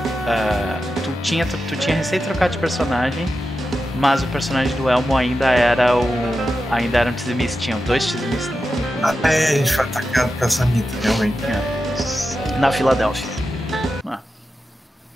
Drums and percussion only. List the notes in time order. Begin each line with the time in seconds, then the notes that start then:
0.05 snare, closed hi-hat
0.36 snare, closed hi-hat
0.51 kick, snare, closed hi-hat
0.82 snare, closed hi-hat
0.96 snare, closed hi-hat
1.28 snare, closed hi-hat
1.42 kick, snare, crash
1.74 snare, ride
1.89 kick, snare, ride
2.20 snare, ride
2.34 kick, ride
2.66 snare, ride
2.80 kick, snare, ride
3.12 snare, ride
3.27 kick, ride
3.58 snare, ride
3.72 kick, snare, ride
4.04 snare, ride
4.19 kick, snare, ride
4.50 snare, ride
4.65 kick, snare, ride
4.96 snare, ride
5.10 kick, snare, ride
5.42 snare, ride
5.56 kick, snare, ride
5.87 snare, ride
6.02 kick, snare, ride
6.33 snare, ride
6.47 kick, snare, ride
6.79 snare, ride
6.94 kick, ride
7.25 snare, ride
7.40 kick, snare, ride
7.71 snare, ride
7.86 kick, snare, ride
8.17 snare, ride
8.32 kick, snare, ride
8.63 snare
8.73 snare
8.77 kick, ride
9.09 snare, ride
9.24 kick, snare, ride
9.55 snare, ride
9.70 kick, ride
10.02 snare, ride
10.16 kick, snare, ride
10.48 snare, ride
10.62 kick, ride
10.93 snare, ride
11.08 kick, snare, ride
11.38 snare, ride
11.53 kick, snare, ride
11.84 snare, ride
11.99 kick, snare, ride
12.31 snare, ride
12.45 kick, ride
12.77 snare, ride
12.91 kick, snare, ride
13.23 snare, ride
13.37 kick, ride
13.69 snare, ride
13.84 kick, snare, ride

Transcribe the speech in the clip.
ah, tu tinha tu tinha recém trocado de personagem, mas o personagem do Elmo ainda era o ainda era um Tizimice, tinha dois Tizimice no, no, no Ah, grupo. é, a gente foi atacado pra Samita, realmente. Sim. Na Filadélfia. Ah.